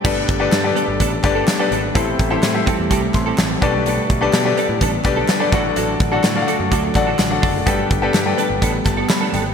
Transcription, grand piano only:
<<
  \new Staff \with { instrumentName = "Grand piano" } { \time 4/4 \key g \major \tempo 4 = 126 << { g''8 r2. r8 | r2 d'''8 c'''8 a''4 | r1 | r2 r8 a''8 fis''8 d''8 |
r2 r8 a''8 b''8 g''8 | } \\ { <d' g' a' b' d''>8 r16 <d' g' a' b' d''>8 <d' g' a' b' d''>4 r16 <d' g' a' b' d''>8 r16 <d' g' a' b' d''>8 r16 | <e' g' a' c'' e''>8 r16 <e' g' a' c'' e''>8 <e' g' a' c'' e''>4 r4 r16 <d' g' a' b' d''>8~ | <d' g' a' b' d''>8 r16 <d' g' a' b' d''>8 <d' g' a' b' d''>4 r16 <d' g' a' b' d''>8 r16 <d' g' a' b' d''>16 <d' fis' a' d'' fis''>8~ | <d' fis' a' d'' fis''>8 r16 <d' fis' a' d'' fis''>8 <d' fis' a' d'' f'' fis''>4 r16 <d' fis' a' d'' fis''>8 r16 <d' fis' a' d'' fis''>8 r16 |
<g' a' b' d'' g''>8 r16 <g' a' b' d'' g''>8 <g' a' b' d'' g''>4 r4. r16 | } >> }
  \new Staff \with { instrumentName = "Grand piano" } { \clef bass \time 4/4 \key g \major g,4. r2 r8 | a,4. r2 b,8~ | b,4 r2 r8 a,8~ | a,4 r2. |
g,4. r2 r8 | }
>>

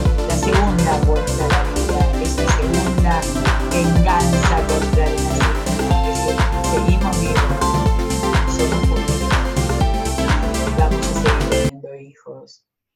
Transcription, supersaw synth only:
\new Staff \with { instrumentName = "Supersaw synth" } { \time 4/4 \key c \major \tempo 4 = 123 <d' f' a'>16 <d' f' a'>16 r16 <d' f' a'>8 <d' f' b'>16 <d' f' c''>16 r16 <d' f' a'>16 <d' f' c''>8 <d' f' b'>16 <d' f' c''>16 <d' f' b'>16 <d' f' g'>16 <d' f' c''>16 | <c' d' e' g' d''>16 <c' d' e' g' d''>16 r16 <c' d' e' g' d''>8 <c' d' e' g' e''>16 <c' d' e' g' g''>16 r16 <c' d' e' g' d''>16 <c' d' e' g' g''>8 <c' d' e' g' e''>16 <c' d' e' g' g''>16 <c' d' e' g' e''>16 <c' d' e' g' c''>16 <c' d' e' g' g''>16 | <c' d' e' g' d''>16 <c' d' e' g' d''>16 r16 <c' d' e' g' d''>8 <c' d' e' g' e''>16 <c' d' e' g' g''>16 r16 <c' d' e' g' d''>16 <c' d' e' g' g''>8 <c' d' e' g' e''>16 <c' d' e' g' g''>16 <c' d' e' g' e''>16 <c' d' e' g' c''>16 <c' d' e' g' g''>16 | <c' f' a'>16 <c' f' a'>16 r16 <c' f' a'>8 <c' f' c''>16 <c' f' d''>16 r16 <c' f' a'>16 <c' f' d''>8 <c' f' c''>16 <c' f' d''>16 <c' f' c''>16 <c' f' g'>16 <c' f' d''>16 |
<c' f' a'>16 <c' f' a'>16 r16 <c' f' a'>8 <c' f' c''>16 <c' f' d''>16 r16 <c' f' a'>16 <c' f' d''>8 <c' f' c''>16 <c' f' d''>16 <c' f' c''>16 <c' f' g'>16 <c' f' d''>16 | <g a c' e' a'>16 <g a c' e' a'>16 r16 <g a c' e' a'>8 <g a c' e' b'>16 <g a c' e' c''>16 r16 <g a c' e' a'>16 <g a c' e' c''>8 <g a c' e' b'>16 <g a c' e' c''>16 <g a c' e' b'>16 <g a c' e' g'>16 <g a c' e' c''>16 | }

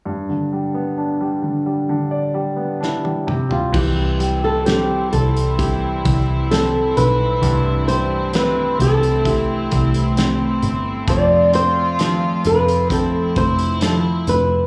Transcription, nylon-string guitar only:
\new Staff \with { instrumentName = "Nylon-string guitar" } { \time 4/4 \key c \major \tempo 4 = 66 r2. e'8. f'16 | g'8. a'16 g'8 a'8 g'4 a'8 b'8~ | b'8 c''8 b'8 a'8 g'4. r8 | d''8 c''4 b'8 a'8 c''8 a'8 b'8 | }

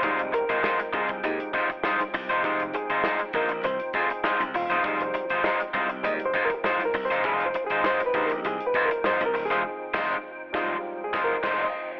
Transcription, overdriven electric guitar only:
\new Staff \with { instrumentName = "Overdriven electric guitar" } { \time 4/4 \key f \minor \tempo 4 = 100 <aes ees' f' c''>16 r8 <aes ees' f' c''>16 <aes ees' f' c''>16 r16 <aes ees' f' c''>16 r8. <aes ees' f' c''>16 r16 <aes ees' f' c''>16 r8 <aes ees' f' c''>16 | <aes ees' f' c''>16 r8 <aes ees' f' c''>16 <aes ees' f' c''>16 r16 <aes ees' f' c''>16 r8. <aes ees' f' c''>16 r16 <aes ees' f' c''>16 r8 <aes ees' f' c''>16 | <aes ees' f' c''>16 r8 <aes ees' f' c''>16 <aes ees' f' c''>16 r16 <aes ees' f' c''>16 r8. <aes ees' f' c''>16 r16 <aes ees' f' c''>16 r8 <aes ees' f' c''>16 | <aes ees' f' c''>16 r8 <aes ees' f' c''>16 <aes ees' f' c''>16 r16 <aes ees' f' c''>16 r8. <aes ees' f' c''>16 r16 <aes ees' f' c''>16 r8 <aes ees' f' c''>16 |
r8 <aes ees' f' c''>8 r8 <aes ees' f' c''>8 r8 <aes ees' f' c''>8 <aes ees' f' c''>8 r8 | }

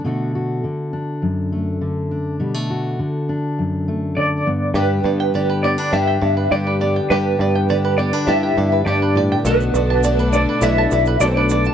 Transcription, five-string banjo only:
\new Staff \with { instrumentName = "Five-string banjo" } { \time 4/4 \key g \major \tempo 4 = 102 r1 | r1 | g'8 d''16 g''16 d''16 b'16 g'16 b'16 d''16 g''16 d''16 b'16 g'16 b'16 d''16 g''16 | g'8 d''16 g''16 d''16 b'16 g'16 b'16 d''16 g''16 d''16 b'16 g'16 b'16 d''16 g''16 |
a'8 d''16 a''16 d''16 b'16 a'16 b'16 d''16 a''16 d''16 b'16 a'16 b'16 d''16 a''16 | }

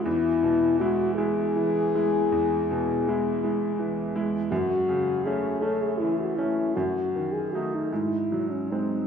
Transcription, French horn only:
\new Staff \with { instrumentName = "French horn" } { \time 12/8 \key e \major \tempo 4. = 53 e'4 fis'8 gis'1~ gis'16 r16 | fis'4 gis'8 a'16 gis'16 e'16 fis'16 e'8 fis'8. gis'16 fis'16 dis'16 e'8. cis'16 dis'8 | }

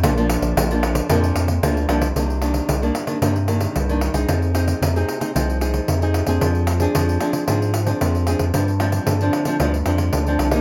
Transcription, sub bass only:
\new Staff \with { instrumentName = "Sub bass" } { \clef bass \time 4/4 \key bes \mixolydian \tempo 4 = 113 bes,,8. bes,,16 bes,,4 f,8 f,8 d,8 c,8 | \key c \minor c,4 c,8 r8 g,4 c,8. c,16 | f,4 f,8 r8 c,4 f,8. f,16 | f,4 f,8 r8 aes,4 f,8. f,16 |
g,4 g,8 r8 d,8 f,8 d,8 c,8 | }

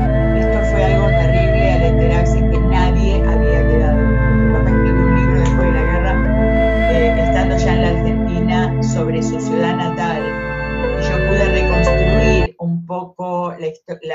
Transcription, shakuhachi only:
\new Staff \with { instrumentName = "Shakuhachi" } { \time 4/4 \key a \dorian \tempo 4 = 77 e''2.~ e''8 r8 | d''4 c''4 b'4 c''4 | e''2 r2 | a'4 c''4 d''4 e''4 | }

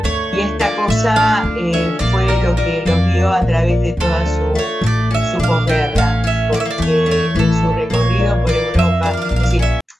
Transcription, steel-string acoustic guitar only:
\new Staff \with { instrumentName = "Steel-string acoustic guitar" } { \time 7/8 \tempo 4 = 107 d8 <d' f' a'>8 <d' f' a'>8 a8 <d' f' a'>8 d8 <d' f' a'>8 | bes8 <f' bes' d''>8 <f' bes' d''>8 f8 <f' bes' d''>8 bes8 <f' bes' d''>8 | d8 <d' f' a'>8 <d' f' a'>8 a8 <d' f' a'>8 d8 <d' f' a'>8 | a8 <e' a' cis''>8 <e' a' cis''>8 e8 <e' a' cis''>8 a8 <e' a' cis''>8 |
bes8 <f' bes' d''>8 <f' bes' d''>8 f8 <f' bes' d''>8 bes8 <f' bes' d''>8 | }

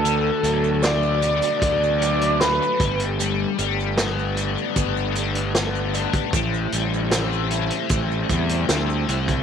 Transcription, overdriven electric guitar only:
\new Staff \with { instrumentName = "Overdriven electric guitar" } { \time 4/4 \key g \major \tempo 4 = 76 d8 fis8 a8 b8 a8 fis8 a8 g8 | g8 g8 b8 d'8 b8 g8 b8 d'8 | a,8 g8 c'8 e'8 c'8 g8 c'8 e'8 | }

